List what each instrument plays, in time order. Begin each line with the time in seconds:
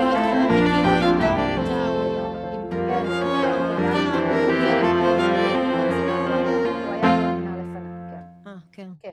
Already playing: grand piano A1 A2 A3 F4 A4 C5 F5, viola C4, violin F4 C5
0.00 cello C4
0.06 grand piano C6
0.15 cello A3, violin E4 A4, grand piano F5
0.23 grand piano A4
0.32 cello C4, violin C5, grand piano C5
0.42 grand piano F4
0.49 grand piano A#1, cello A#3, violin D4 A#4, viola D4
0.59 grand piano F2
0.66 grand piano D4, cello D4, violin D5
0.76 grand piano F4
0.84 grand piano A#1, violin D4 G5, viola D4, cello G4
0.93 grand piano A#2
1.01 viola C4, grand piano D4, cello F4, violin F5
1.12 grand piano G4
1.20 grand piano C2, viola A#3, cello E4, violin G4 E5
1.29 grand piano G2
1.39 grand piano C4, cello D4, violin D5
1.48 grand piano G4
1.57 grand piano F2, viola A3, cello C4, violin A4 C5
1.67 grand piano C3
1.77 grand piano C4
1.86 grand piano F4
1.96 grand piano A4
2.06 grand piano C5
2.16 grand piano F5
2.25 grand piano A5
2.34 grand piano F5
2.43 grand piano C5
2.53 grand piano A4
2.62 grand piano F4
2.71 grand piano F2, viola G3, violin A#3 A#4, cello F4
2.90 grand piano C#4 F4 A#4, violin C#5
3.07 viola F3, grand piano C#4 F4 A#4, cello C#4, violin C#4 F5
3.24 grand piano C#4 F4 A#4, violin C#5
3.42 viola E3, grand piano C#4 F4 A#4, violin C#4 C5
3.60 viola F3, grand piano C#4 F4 A#4
3.78 grand piano F2, viola G3, violin D4 A#4, cello D4
3.95 grand piano C4 E4 G4, violin D5
4.13 viola E3, grand piano C4 E4 G4, violin C4 C5
4.29 grand piano C4 E4 G4, violin A#4
4.47 viola E3, grand piano C4 E4 G4, cello C4, violin C4 G4
4.64 violin A#3, grand piano C4 E4 G4
4.82 grand piano F2, viola F3, violin A3 A4, cello F4
5.00 grand piano C4 F4 A4, violin C5
5.17 viola G3, grand piano C4 F4 A4, violin C4 F5
5.36 grand piano C4 F4 A4, violin D5
5.53 viola F3, grand piano C4 F4 A4, cello C4, violin C5
5.70 viola E3, grand piano C4 F4 A4
5.89 grand piano F2, viola F3, cello C#4, violin C#4 A#4
6.07 grand piano C#4 F4 A#4, violin C#5
6.26 cello C4, violin C4 C5, grand piano C#4 F4 A#4
6.45 grand piano C#4 F4 A#4, violin A#4
6.64 viola F3, cello A#3, violin A#3 F4, grand piano C#4 F4 A#4
6.84 grand piano C#4 F4 A#4
7.02 grand piano F2 F3 C4 F4 A4 F5, cello A3, viola C4, violin F4